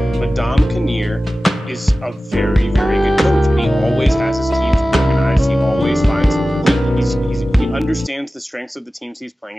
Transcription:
Already playing: B1 B2 F#3 A#3 D#4 A#4 C#5
0.13 G#1, closed hi-hat
0.38 closed hi-hat
0.57 A#1 A#2 F3 D4, kick, closed hi-hat
0.61 A4 C5
1.02 closed hi-hat
1.24 snare, closed hi-hat
1.44 snare, clap, closed hi-hat
1.88 kick, closed hi-hat
2.11 closed hi-hat
2.31 G1 G3 D4 E4 F4, closed hi-hat
2.36 A4 B4
2.56 kick
2.74 G3 D4 E4 F4 G4 A5, kick, closed hi-hat
2.79 A4 B4
3.18 C#2 C#3 G#3 D#4 G5, snare, clap, closed hi-hat
3.22 F4 A#4
3.44 F5
3.58 F4, closed hi-hat
3.63 A#1 D#4 C#5
3.87 closed hi-hat
4.05 C2 C3 G3 D4 E4, kick, closed hi-hat
4.10 E4 A4
4.50 E4, closed hi-hat
4.73 kick
4.91 C2 C3 G3 C#4, snare, clap, closed hi-hat
4.95 E4 A#4
5.36 C#4, kick, closed hi-hat
5.60 closed hi-hat
5.78 F1 D#3 F3 C4 D4, closed hi-hat
5.82 D4 G4 A4
6.04 kick
6.21 G1 D#3 F3 C4 D4, kick, closed hi-hat
6.25 G4 A4
6.49 closed hi-hat
6.64 B2 F#3 A#3 C#4, clap
6.68 B1 B3 D#4 A#4, snare, closed hi-hat
7.10 G#1, closed hi-hat
7.34 closed hi-hat
7.54 A#1 A#2 F3 C4, kick, closed hi-hat
7.59 D4 A4
7.99 closed hi-hat

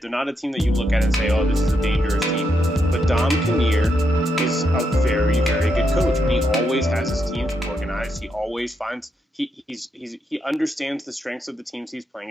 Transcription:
0.57 A1 G3 C4 D4 A4 D5 E6, kick, cabasa
0.62 B4
0.75 cabasa
0.87 A1
1.02 cabasa
1.14 finger snap, cabasa
1.27 C2, cabasa
1.40 G1
1.56 cabasa
1.68 kick, cabasa
1.83 cabasa
1.95 kick
2.09 A1, cabasa
2.21 E3 B3 D4 B4, finger snap, cabasa
2.37 cabasa
2.49 E2 E3 B3 D4 A4
2.64 cabasa
2.74 E2 E3 B3 D4, kick, cabasa
2.79 A4
2.92 cabasa
3.03 E2, kick
3.18 finger snap, cabasa
3.30 finger snap, cabasa
3.44 A2, cabasa
3.57 D2
3.72 cabasa
3.84 kick, cabasa
3.99 cabasa
4.26 cabasa
4.38 E3 B3 D4 B4, finger snap, cabasa
4.53 cabasa
4.65 E2
4.80 cabasa
4.91 C2 E3 C4 D4 G4 C5, kick, cabasa
4.95 C5
5.07 cabasa
5.19 C2
5.34 cabasa
5.46 D5, finger snap, cabasa
5.59 E2, cabasa
5.73 G1 E5
5.88 cabasa
6.00 C5, kick, cabasa
6.15 cabasa
6.28 kick
6.41 C2, cabasa
6.54 E3 C4 D4 C5, finger snap, cabasa
6.69 cabasa
6.76 E5
6.81 E2 D5
6.96 cabasa
7.06 G1 F3 G3 A3 B3 D4 F4, kick, cabasa
7.10 A4
7.23 cabasa
7.35 G1, kick
7.49 finger snap, cabasa
7.62 finger snap, cabasa
7.76 B1, cabasa
7.89 F1
8.04 cabasa
8.16 kick, cabasa
8.31 cabasa
8.57 G1, cabasa
8.71 finger snap, cabasa
8.85 cabasa
8.97 D2
9.12 F1, cabasa

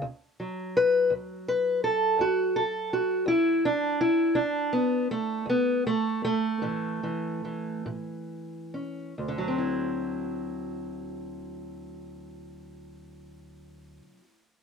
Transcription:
0.02 D2
0.40 F#3
0.77 B4
1.10 D2
1.48 B4
1.84 A4
2.19 D2 F#4
2.56 A4
2.93 F#4
3.26 D2 E4
3.65 D4
4.01 E4
4.35 D2 D4
4.73 B3
5.11 A3
5.46 D2 B3
5.87 A3
6.25 A3
6.62 A2 E3
7.03 E3
7.45 E3
7.86 A2
8.74 C#4
9.18 D2
9.28 D3
9.38 F#3
9.48 C4
9.58 E4

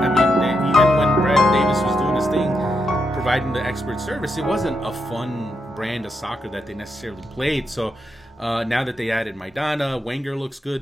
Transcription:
Already playing: C#2 C#3 F#3 A3 C#4 C#5 E5 F#5 A5 C#6 E6 F#6
0.00 F#4
0.17 C#4 E5 E6
0.37 F#3
0.57 C#3
0.74 C#2 D#5 C6 D#6
0.97 G#2
1.17 F#3
1.36 G#3 C5 G#5 C6
1.60 D#4
1.85 F#4
2.08 D#4
2.36 F#3
2.63 G#2
2.88 C#2 G#2 C#6
4.41 E4 G#4 C#5

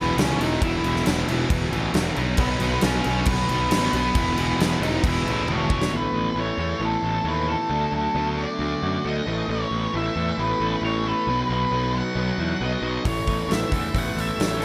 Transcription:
Already playing: E1 E2 B2 E3 F#3 B3 E4 B4
0.18 C#2 E2 B2 E3 C#4, snare, crash
0.23 C#5
0.38 E1 E2 B2 E3 F#3 B3 D#4 E4, crash
0.43 D#5
0.60 E1 E2 B2 E3 F#3 B3 E4, kick, crash
0.65 E5
0.83 E1 E2 B2 E3, crash
0.96 snare
1.06 E1 E2 B2 E3, snare, crash
1.28 E1 E2 B2 E3, crash
1.49 E1 E2 B2 E3, kick, crash
1.70 A1 E2 B2 E3, crash
1.76 E3
1.93 E1 E2 B2 E3, snare, crash
1.97 E2 B2
2.15 B1 B2 D#3 F#3 B3 D#4, crash
2.37 B1 B2 F#3 B3 B4, kick, crash
2.60 B1 B2 F#3 B3, crash
2.81 B1 B2 F#3 B3 C#4 C#5, snare, crash
3.04 B1 B2 F#3 B3, crash
3.26 B1 B2 F#3 B3 B4, kick, crash
3.49 B1 B2 F#3 B3, crash
3.69 A1 B2 D#3 F#3 B3 D#4, snare, crash
3.73 B2 F#3 B3
3.93 B1 B2 F#3 B3 B4, crash
4.14 E1 E2 B2 E3 G#3 B3 E4, kick, crash
4.36 E1 E2 B2 E3, crash
4.57 E1 E2 B2, crash
4.62 E3, snare
4.80 E1 E2 B2 E3 D#4 D#5, crash
5.03 E1 E2 B2 E3 E4 E5, kick, crash
5.24 A1 E2 B2 E3, crash
5.46 E1 E2 B2 E3, high tom
5.51 C#5
5.70 E1 E2 B2 E3 G#3 B3 E4, kick
5.82 snare
5.91 A1 A2 E3 A3
5.95 B4
6.13 A1 B3
6.35 A1 A2 E3 A3 E4
6.40 C#5
6.58 E2 A2 E3 A3 A4
6.80 A1 A2 E3 A3 B3
6.85 A4
7.03 A1 A4
7.24 D#2 A2 E3 A3 C#5
7.28 B4
7.48 A2 E3 A3 A4
7.70 D2 D3 A3 D4
7.92 D2 F#3 A4
8.15 D2 D3 A3 B3 D4
8.37 D3 A3 D4 F#4 D5
8.59 D2 D3 F#3 A3 D4
8.82 F#2 F#4
9.05 D2 D3 A3 D4 A4 D#5
9.27 A1 A2 E3 A3
9.48 A1 A2 E3 A3 C#5
9.71 A1 B3
9.94 A1 A2 E3 A3 E4 E5
10.15 E2 A2 E3 A3 A4
10.38 A1 A2 E3 A3 B3 B4
10.60 A1 A4
10.82 A1 A2 E3 A3 C#5
11.04 A2 E3 A3 A4 B4
11.27 B1 B2 F#3 B3
11.49 B1 B3 B4
11.71 B1 B2 F#3 B3 D#4
11.94 B2 F#3 B3 F#4 F#5
12.15 B1 B2 F#3 B3
12.38 E2 F#4
12.60 B1 B2 F#3 B3 B4 D#5
12.81 B1 B2 F#3 B3 F#4
13.04 A1 A2 E3 A3 C#5, kick, open hi-hat
13.27 A1 B3, kick, open hi-hat
13.48 A1 A2 E3 A3 E4, open hi-hat
13.52 E5, snare
13.72 E2 A2 E3 A3 A4, kick, open hi-hat
13.94 A1 A2 E3 A3 B3, kick, open hi-hat
13.98 F#5
14.15 A1 A4, open hi-hat
14.20 E5
14.38 A1 A2 E3 A3 C#5, snare, open hi-hat
14.60 A2 E3 A4, open hi-hat

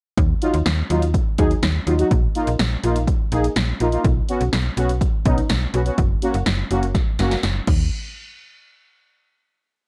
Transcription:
0.18 D#2, kick, closed hi-hat
0.42 F#3 D#4 F4, closed hi-hat
0.54 D#2, closed hi-hat
0.66 D#2, snare, closed hi-hat
0.90 D#2 F#3 D#4 F4, closed hi-hat
1.02 closed hi-hat
1.14 kick, closed hi-hat
1.38 D#2 F#3 D#4 G#4, kick, closed hi-hat
1.51 closed hi-hat
1.63 D#2, snare, closed hi-hat
1.87 D#2 F#3 D#4 F4, closed hi-hat
1.99 F#3 D#4 F#4, closed hi-hat
2.11 A#1, kick, closed hi-hat
2.35 A#3 D#4 F4, closed hi-hat
2.47 A#1, closed hi-hat
2.59 A#1, snare, closed hi-hat
2.84 A#1 A#3 D#4 F4, closed hi-hat
2.96 closed hi-hat
3.07 kick, closed hi-hat
3.32 A#1 A#3 D#4 G#4, closed hi-hat
3.44 closed hi-hat
3.56 A#1, snare, closed hi-hat
3.80 A#1 A#3 D#4 F4, closed hi-hat
3.92 A#3 D#4 F4, closed hi-hat
4.04 B1, kick, closed hi-hat
4.29 B3 C#4 F#4, closed hi-hat
4.41 B1, closed hi-hat
4.53 B1, snare, closed hi-hat
4.77 B1 B3 C#4 F#4, closed hi-hat
4.89 closed hi-hat
5.01 kick, closed hi-hat
5.25 B1 B3 C#4 D#4, kick, closed hi-hat
5.38 closed hi-hat
5.49 B1, snare, closed hi-hat
5.74 B1 B3 C#4 F#4, closed hi-hat
5.86 B3 C#4 F#4, closed hi-hat
5.98 F#1, kick, closed hi-hat
6.22 A#3 C#4 F#4, closed hi-hat
6.34 F#1, closed hi-hat
6.46 F#1, snare, closed hi-hat
6.71 F#1 A#3 C#4 F#4, closed hi-hat
6.83 closed hi-hat
6.95 kick, snare, closed hi-hat
7.19 F#1 A#3 C#4 F#4, snare, closed hi-hat
7.31 snare, closed hi-hat
7.43 F#1, snare, closed hi-hat
7.67 D#2, kick, crash

